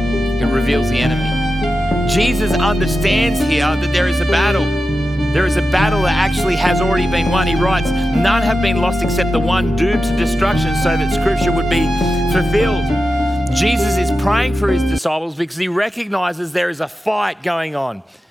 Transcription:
Already playing: detuned saw bass G1, felt piano F3 G3 A#3, violin D5
0.13 felt piano G3
0.43 felt piano A#3, violin D5
0.73 felt piano F4
1.02 detuned saw bass F1, felt piano D#3, violin G5
1.32 felt piano C4
1.62 felt piano G#3, violin F5
1.91 felt piano F3
2.21 felt piano C4, violin D#5
2.50 felt piano F3
2.80 felt piano D#3, violin D#5
3.10 felt piano C4
3.40 detuned saw bass C2, felt piano D4, violin D5
3.70 felt piano D4
3.99 felt piano C4
4.29 felt piano G3
4.59 felt piano D4
4.89 felt piano D3
5.18 felt piano D4, violin D5
5.48 felt piano D4
5.77 detuned saw bass F1, felt piano D#3, violin G5
6.07 felt piano C4
6.37 felt piano G#3, violin F5
6.66 felt piano F3
6.96 felt piano C4, violin G#5
7.26 felt piano F3
7.56 felt piano D#3, violin G5
7.85 felt piano C4
8.15 detuned saw bass G1, felt piano A#3, violin F5
8.44 felt piano A#3
8.74 felt piano G3, violin F5
9.04 felt piano F3
9.34 felt piano A#3
9.63 felt piano G3
9.93 felt piano A#3, violin D5
10.23 felt piano F4
10.52 detuned saw bass F1, felt piano D#3, violin G5
10.82 felt piano C4
11.11 felt piano G#3, violin F5
11.41 felt piano F3
11.71 felt piano C4, violin G#5
12.01 felt piano F3
12.30 felt piano D#3, violin G5
12.60 felt piano C4
12.90 detuned saw bass C2, felt piano D4, violin F5
13.19 felt piano D4
13.49 felt piano C4, violin F5
13.79 felt piano G3
14.09 felt piano D4
14.38 felt piano G3
14.68 felt piano C4, violin G5

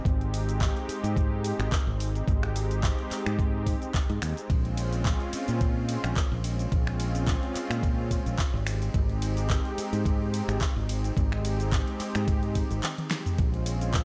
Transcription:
0.04 fingered electric bass G#1, analog synth pad G#3 C4 D#4 G4, kick, closed hi-hat, shaker
0.21 closed hi-hat
0.34 open hi-hat, shaker
0.49 closed hi-hat, shaker
0.61 kick, clap, closed hi-hat, shaker
0.77 closed hi-hat
0.89 muted fingered electric bass stroke, open hi-hat, shaker
1.04 fingered electric bass G#2, closed hi-hat, shaker
1.17 kick, closed hi-hat, shaker
1.44 open hi-hat, shaker
1.59 fingered electric bass G#1, finger snap, closed hi-hat, shaker
1.72 kick, clap, closed hi-hat, shaker
1.87 fingered electric bass G#1
2.00 open hi-hat, shaker
2.15 closed hi-hat, shaker
2.27 fingered electric bass G#1, analog synth pad G#3 C4 D#4 G4, kick, closed hi-hat, shaker
2.43 finger snap, closed hi-hat
2.56 open hi-hat, shaker
2.71 closed hi-hat, shaker
2.83 kick, clap, closed hi-hat, shaker
2.99 closed hi-hat
3.11 muted fingered electric bass stroke, clap, open hi-hat, shaker
3.26 fingered electric bass G#2, finger snap, closed hi-hat, shaker
3.39 kick, closed hi-hat, shaker
3.66 kick, open hi-hat, shaker
3.82 closed hi-hat, shaker
3.94 kick, clap, closed hi-hat, shaker
4.10 fingered electric bass G#2, closed hi-hat
4.22 fingered electric bass D#2, finger snap, open hi-hat, shaker
4.37 closed hi-hat, shaker
4.49 fingered electric bass A#1, analog synth pad G#3 C4 C#4 F4, kick, closed hi-hat, ride, shaker
4.65 closed hi-hat
4.77 open hi-hat, ride, shaker
4.93 closed hi-hat, shaker
5.05 kick, clap, closed hi-hat, ride, shaker
5.20 closed hi-hat
5.33 muted fingered electric bass stroke, open hi-hat, ride, shaker
5.48 fingered electric bass A#2, closed hi-hat, shaker
5.61 kick, closed hi-hat, ride, shaker
5.89 open hi-hat, ride, shaker
6.04 fingered electric bass A#1, finger snap, closed hi-hat, shaker
6.16 kick, clap, closed hi-hat, ride, shaker
6.32 fingered electric bass A#1
6.44 open hi-hat, ride, shaker
6.59 closed hi-hat, shaker
6.71 fingered electric bass A#1, analog synth pad G#3 C4 C#4 F4, kick, closed hi-hat, ride, shaker
6.87 finger snap, closed hi-hat
7.00 open hi-hat, ride, shaker
7.15 closed hi-hat, shaker
7.27 kick, clap, closed hi-hat, ride, shaker
7.43 closed hi-hat
7.55 muted fingered electric bass stroke, clap, open hi-hat, ride, shaker
7.70 fingered electric bass A#2, finger snap, closed hi-hat, shaker
7.83 kick, closed hi-hat, ride, shaker
8.11 kick, open hi-hat, ride, shaker
8.26 fingered electric bass A#1, closed hi-hat, shaker
8.39 kick, clap, closed hi-hat, ride, shaker
8.54 fingered electric bass G#1
8.67 finger snap, open hi-hat, ride, shaker
8.82 closed hi-hat, shaker
8.93 fingered electric bass G#1, analog synth pad G#3 C4 D#4 G4, kick, closed hi-hat, ride, shaker
9.09 closed hi-hat
9.22 open hi-hat, ride, shaker
9.37 closed hi-hat, shaker
9.50 kick, clap, closed hi-hat, ride, shaker
9.65 closed hi-hat
9.78 muted fingered electric bass stroke, open hi-hat, ride, shaker
9.93 fingered electric bass G#2, closed hi-hat, shaker
10.05 kick, closed hi-hat, ride, shaker
10.34 open hi-hat, ride, shaker
10.48 fingered electric bass G#1, finger snap, closed hi-hat, shaker
10.61 kick, clap, closed hi-hat, ride, shaker
10.76 fingered electric bass G#1
10.89 open hi-hat, ride, shaker
11.04 closed hi-hat, shaker
11.15 fingered electric bass G#1, analog synth pad G#3 C4 D#4 G4, kick, closed hi-hat, ride, shaker
11.32 finger snap, closed hi-hat
11.45 open hi-hat, ride, shaker
11.60 closed hi-hat, shaker
11.72 kick, clap, closed hi-hat, ride, shaker
11.87 closed hi-hat
12.00 muted fingered electric bass stroke, clap, open hi-hat, ride, shaker
12.15 fingered electric bass G#2, finger snap, closed hi-hat, shaker
12.28 kick, closed hi-hat, ride, shaker
12.43 closed hi-hat
12.55 kick, open hi-hat, ride, shaker
12.71 fingered electric bass G#1, closed hi-hat, shaker
12.83 clap, closed hi-hat, high tom, ride, shaker
12.98 closed hi-hat, high tom
13.11 finger snap, snare, open hi-hat, ride, shaker
13.26 closed hi-hat, mid tom, shaker
13.38 fingered electric bass A#1, analog synth pad G#3 C4 C#4 F4, kick, closed hi-hat, ride, shaker
13.54 closed hi-hat
13.66 open hi-hat, ride, shaker
13.81 closed hi-hat, shaker
13.94 kick, clap, closed hi-hat, ride, shaker

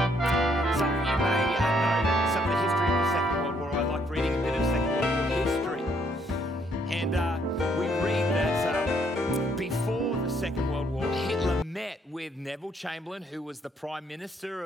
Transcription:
Already playing: upright bass B1, hollow-body jazz guitar G2 F3 B3 D4
0.18 trombone section B3 D4 F4, trumpet section D4 G4 B4 F5
0.31 upright bass D2, hollow-body jazz guitar G2 F3 B3 D4
0.61 trumpet section C4 F4 A4 E5, trombone section E4
0.74 upright bass C2, hollow-body jazz guitar C3 G3 A#3, trumpet section A#3 E4 G4 D5, trombone section D4
0.78 hollow-body jazz guitar E4
1.04 trombone section G3 A#3 E4, trumpet section C4 G4 A#4 E5
1.17 upright bass G2, hollow-body jazz guitar C3 G3 A#3, trombone section A#3 E4 G4, trumpet section E4 A#4 C5 G5
1.21 hollow-body jazz guitar E4
1.45 muted upright bass stroke
1.59 upright bass A2, hollow-body jazz guitar A2 G3 A#3 C#4, trombone section E3 G3 A#3, trumpet section G4 C#5 E5 A#5
2.02 upright bass E2, hollow-body jazz guitar A2 G3 A#3 C#4, trombone section C#3 E3 A3, trumpet section G4 C#5 E5 A5
2.44 upright bass G2, hollow-body jazz guitar G2 F3 B3 D4, trombone section D3 B3 F4, trumpet section G4 D5 F5 B5
2.87 upright bass F2, hollow-body jazz guitar G2 F3 B3 D4
3.30 upright bass E2, hollow-body jazz guitar G2 F3 B3 D4
3.72 upright bass D2, hollow-body jazz guitar G2 F3 B3 D4
4.15 upright bass C2, hollow-body jazz guitar C3 G3 A#3 E4, saxophone section G3 C4 E4 A#4
4.44 saxophone section A#3 E4 G4 C5
4.57 upright bass A#1, hollow-body jazz guitar C3 G3 A#3 E4, grand piano A#3 C4 D4 E4 G4
4.86 saxophone section A#3 E4 G4 D5
5.00 upright bass C2, hollow-body jazz guitar C3 G3 A#3 E4, saxophone section C4 G4 A#4 E5
5.30 saxophone section A#3 E4 G4 C5
5.43 upright bass D2, hollow-body jazz guitar C3 G3 A#3 E4, saxophone section G3 C4 E4 A#4
5.64 saxophone section F#4
5.71 saxophone section E3 A#3 C4 G4, muted upright bass stroke
5.86 upright bass E2, hollow-body jazz guitar C3 G3 A#3 E4
6.29 upright bass F2, hollow-body jazz guitar C3 G3 A#3 E4
6.71 upright bass G2, hollow-body jazz guitar C3 G3 A#3 E4
7.01 grand piano A#3 C4 D4 E4 G4
7.14 upright bass E2, hollow-body jazz guitar C3 G3 A#3 E4
7.42 grand piano A3 C4 D#4 F4 A4
7.57 upright bass F2, hollow-body jazz guitar F2 D#3 A3 C4, saxophone section G3 C4 D#4 A#4
7.87 saxophone section A3 D#4 F4 C5
8.00 hollow-body jazz guitar F2 D#3 A3 C4, upright bass G2
8.29 grand piano A3 C4 D#4 F4 G4, saxophone section A#3 D#4 G4 D5
8.42 hollow-body jazz guitar F2 D#3 A3 C4, upright bass A2, saxophone section C4 F4 A4 D#5
8.57 upright bass F2
8.71 upright bass D#2, saxophone section A#3 D#4 G4 D5
8.85 upright bass F2, hollow-body jazz guitar F2 D#3 A3 C4, saxophone section A3 D#4 F4 C5
9.16 saxophone section G3 C4 E4 A#4
9.28 upright bass C2, hollow-body jazz guitar C3 G3 A#3 E4, grand piano A#3 C4 D4 E4 G4
9.56 muted upright bass stroke
9.70 upright bass A#1, hollow-body jazz guitar C3 G3 A#3 E4
9.98 grand piano A#3 C4 D4 E4 G4, muted upright bass stroke
10.13 upright bass C2, hollow-body jazz guitar C3 G3 A#3 E4
10.56 upright bass C2, hollow-body jazz guitar C3 G3 A#3 E4
10.99 upright bass F2, hollow-body jazz guitar F2 D#3 A3 C4, saxophone section D#3 A3 C4 G4
11.30 saxophone section F3 C4 D#4 A4
11.42 upright bass C2, hollow-body jazz guitar F2 D#3 A3 C4

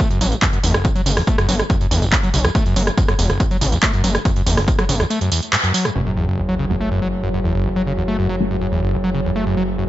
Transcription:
0.10 acid bass F#2, closed hi-hat, tambourine
0.21 analog synth bass A1, acid bass F#3, open hi-hat, tambourine
0.32 closed hi-hat, tambourine
0.42 acid bass F#2, kick, clap, closed hi-hat, tambourine
0.53 acid bass F#2, closed hi-hat, tambourine
0.63 analog synth bass F#1, acid bass E2, open hi-hat, tambourine
0.74 acid bass F#1, cross-stick, tambourine
0.85 acid bass F#2, kick, closed hi-hat, tambourine
0.95 acid bass F#3, closed hi-hat, tambourine
1.06 analog synth bass F#1, acid bass C#3, open hi-hat, tambourine
1.17 acid bass E2, cross-stick, open hi-hat, tambourine
1.27 acid bass A3, kick, closed hi-hat, tambourine
1.38 acid bass F#2, cross-stick, closed hi-hat, tambourine
1.49 analog synth bass G1, acid bass F#3, open hi-hat, tambourine
1.59 cross-stick, closed hi-hat, tambourine
1.70 acid bass F#2, kick, closed hi-hat, tambourine
1.81 acid bass F#2, closed hi-hat, tambourine
1.91 analog synth bass G1, acid bass E2, open hi-hat, tambourine
2.02 acid bass F#1, closed hi-hat, tambourine
2.12 acid bass F#2, kick, clap, closed hi-hat, tambourine
2.23 acid bass F#3, closed hi-hat, tambourine
2.34 analog synth bass B1, acid bass C#3, open hi-hat, tambourine
2.45 acid bass E2, cross-stick, closed hi-hat, tambourine
2.55 acid bass A3, kick, closed hi-hat, tambourine
2.66 acid bass F#2, closed hi-hat, tambourine
2.76 analog synth bass F#1, acid bass F#3, open hi-hat, tambourine
2.87 cross-stick, closed hi-hat, tambourine
2.98 acid bass F#2, kick, closed hi-hat, tambourine
3.08 acid bass F#2, cross-stick, closed hi-hat, tambourine
3.19 analog synth bass E1, acid bass E2, open hi-hat, tambourine
3.30 acid bass F#1, cross-stick, closed hi-hat, tambourine
3.40 acid bass F#2, kick, closed hi-hat, tambourine
3.51 acid bass F#3, closed hi-hat, tambourine
3.61 analog synth bass A1, acid bass C#3, open hi-hat, tambourine
3.72 acid bass E2, closed hi-hat, tambourine
3.83 acid bass A3, kick, clap, closed hi-hat
3.93 acid bass F#2, closed hi-hat, tambourine
4.04 analog synth bass F#1, acid bass F#3, open hi-hat, tambourine
4.15 cross-stick, closed hi-hat, tambourine
4.25 acid bass F#2, kick, closed hi-hat, tambourine
4.36 acid bass F#2, closed hi-hat, tambourine
4.46 analog synth bass F#1, acid bass E2, open hi-hat, tambourine
4.57 acid bass F#1, cross-stick, open hi-hat, tambourine
4.68 acid bass F#2, kick, closed hi-hat, tambourine
4.79 acid bass F#3, cross-stick, closed hi-hat, tambourine
4.89 analog synth bass G1, acid bass C#3, open hi-hat, tambourine
5.00 acid bass E2, cross-stick, closed hi-hat, tambourine
5.10 acid bass A3, closed hi-hat, tambourine
5.21 acid bass F#2, closed hi-hat, tambourine
5.32 acid bass E2, open hi-hat, tambourine
5.42 closed hi-hat, tambourine
5.53 acid bass G2, clap, closed hi-hat, tambourine
5.64 acid bass F#2, closed hi-hat, tambourine
5.74 acid bass F#3, open hi-hat, tambourine
5.85 acid bass F#2, cross-stick, closed hi-hat, tambourine
5.95 analog synth bass F#1, acid bass F#2, synth drone F#3, crash, sub drop
6.06 acid bass F#2
6.17 acid bass E2
6.28 acid bass F#1
6.38 acid bass F#2
6.49 acid bass F#3
6.59 acid bass C#3
6.70 acid bass E2, synth stab A3 C#4 F#4
6.81 acid bass A3
6.91 acid bass F#2
7.02 acid bass F#3
7.23 acid bass F#2
7.34 acid bass F#2
7.44 acid bass E2
7.55 acid bass F#1
7.66 acid bass F#2
7.76 acid bass F#3
7.87 acid bass C#3
7.98 acid bass E2
8.08 acid bass A3
8.19 acid bass F#2
8.29 acid bass F#3
8.40 synth stab A3 C#4 F#4
8.51 acid bass F#2
8.61 acid bass F#2
8.72 acid bass E2
8.83 acid bass F#1
8.93 acid bass F#2
9.04 acid bass F#3
9.14 acid bass C#3
9.25 acid bass E2
9.36 acid bass A3
9.47 acid bass F#2
9.57 acid bass F#3
9.78 acid bass F#2

